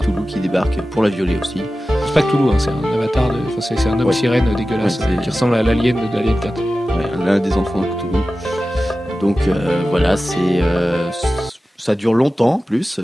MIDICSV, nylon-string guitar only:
0, 0, Header, 1, 2, 480
1, 0, Start_track
1, 0, Key_signature, -1, "minor"
1, 0, Tempo, 623053
1, 15, Time_signature, 6, 3, 24, 8
1, 8858, End_track
2, 0, Start_track
2, 0, Title_t, "Nylon-string guitar"
2, 0, Program_c, 0, 24
2, 33, Note_on_c, 0, 50, 57
2, 276, Note_on_c, 0, 57, 41
2, 280, Note_on_c, 0, 62, 39
2, 280, Note_on_c, 0, 65, 45
2, 494, Note_off_c, 0, 50, 0
2, 498, Note_off_c, 0, 57, 0
2, 503, Note_off_c, 0, 62, 0
2, 506, Note_off_c, 0, 65, 0
2, 507, Note_on_c, 0, 57, 46
2, 512, Note_on_c, 0, 62, 41
2, 516, Note_on_c, 0, 65, 47
2, 753, Note_on_c, 0, 45, 56
2, 890, Note_off_c, 0, 57, 0
2, 894, Note_off_c, 0, 62, 0
2, 896, Note_off_c, 0, 65, 0
2, 986, Note_on_c, 0, 57, 38
2, 991, Note_on_c, 0, 62, 39
2, 993, Note_on_c, 0, 65, 46
2, 1216, Note_off_c, 0, 45, 0
2, 1220, Note_off_c, 0, 57, 0
2, 1224, Note_off_c, 0, 62, 0
2, 1226, Note_off_c, 0, 65, 0
2, 1229, Note_on_c, 0, 57, 45
2, 1233, Note_on_c, 0, 62, 42
2, 1238, Note_on_c, 0, 65, 46
2, 1420, Note_off_c, 0, 57, 0
2, 1423, Note_off_c, 0, 62, 0
2, 1424, Note_off_c, 0, 65, 0
2, 1474, Note_on_c, 0, 50, 53
2, 1713, Note_on_c, 0, 57, 49
2, 1937, Note_off_c, 0, 50, 0
2, 1944, Note_off_c, 0, 57, 0
2, 1947, Note_on_c, 0, 50, 53
2, 2181, Note_off_c, 0, 50, 0
2, 2195, Note_on_c, 0, 57, 48
2, 2425, Note_off_c, 0, 57, 0
2, 2433, Note_on_c, 0, 50, 50
2, 2665, Note_off_c, 0, 50, 0
2, 2681, Note_on_c, 0, 57, 52
2, 2909, Note_off_c, 0, 57, 0
2, 2916, Note_on_c, 0, 48, 54
2, 3156, Note_on_c, 0, 60, 47
2, 3387, Note_off_c, 0, 60, 0
2, 3389, Note_on_c, 0, 55, 56
2, 3624, Note_off_c, 0, 55, 0
2, 3628, Note_on_c, 0, 60, 46
2, 3863, Note_off_c, 0, 60, 0
2, 3873, Note_off_c, 0, 48, 0
2, 3879, Note_on_c, 0, 76, 60
2, 3882, Note_on_c, 0, 48, 50
2, 3988, Note_off_c, 0, 76, 0
2, 4005, Note_on_c, 0, 74, 57
2, 4110, Note_off_c, 0, 48, 0
2, 4111, Note_off_c, 0, 74, 0
2, 4124, Note_on_c, 0, 60, 53
2, 4130, Note_on_c, 0, 72, 66
2, 4344, Note_off_c, 0, 72, 0
2, 4352, Note_off_c, 0, 60, 0
2, 4367, Note_on_c, 0, 46, 61
2, 4604, Note_on_c, 0, 58, 50
2, 4831, Note_off_c, 0, 58, 0
2, 4854, Note_on_c, 0, 53, 57
2, 5076, Note_off_c, 0, 53, 0
2, 5085, Note_on_c, 0, 58, 46
2, 5311, Note_off_c, 0, 58, 0
2, 5313, Note_off_c, 0, 46, 0
2, 5322, Note_on_c, 0, 46, 53
2, 5549, Note_off_c, 0, 46, 0
2, 5564, Note_on_c, 0, 58, 50
2, 5790, Note_off_c, 0, 58, 0
2, 5798, Note_on_c, 0, 41, 61
2, 6032, Note_on_c, 0, 57, 51
2, 6263, Note_off_c, 0, 57, 0
2, 6279, Note_on_c, 0, 60, 58
2, 6506, Note_off_c, 0, 60, 0
2, 6516, Note_on_c, 0, 57, 47
2, 6744, Note_off_c, 0, 57, 0
2, 6766, Note_on_c, 0, 60, 52
2, 6989, Note_off_c, 0, 60, 0
2, 6994, Note_on_c, 0, 57, 47
2, 7198, Note_off_c, 0, 41, 0
2, 7222, Note_off_c, 0, 57, 0
2, 7242, Note_on_c, 0, 50, 61
2, 7478, Note_on_c, 0, 65, 49
2, 7702, Note_off_c, 0, 65, 0
2, 7710, Note_on_c, 0, 57, 55
2, 7938, Note_off_c, 0, 57, 0
2, 7950, Note_on_c, 0, 65, 51
2, 8177, Note_off_c, 0, 65, 0
2, 8193, Note_off_c, 0, 50, 0
2, 8202, Note_on_c, 0, 50, 54
2, 8422, Note_off_c, 0, 50, 0
2, 8434, Note_on_c, 0, 65, 52
2, 8657, Note_off_c, 0, 65, 0
2, 8680, Note_on_c, 0, 48, 54
2, 8858, Note_off_c, 0, 48, 0
2, 8858, End_track
0, 0, End_of_file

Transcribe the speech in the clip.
Cthulhu qui débarque pour la violer aussi. C'est pas Cthulhu, hein, c'est un avatar de. C'est un homme Ouais. sirène dégueulasse Ouais, qui ressemble à l'alien de, de Alien 4. Ouais, l'un des enfants de Cthulhu. Donc euh, voilà, c'est ça dure longtemps en plus.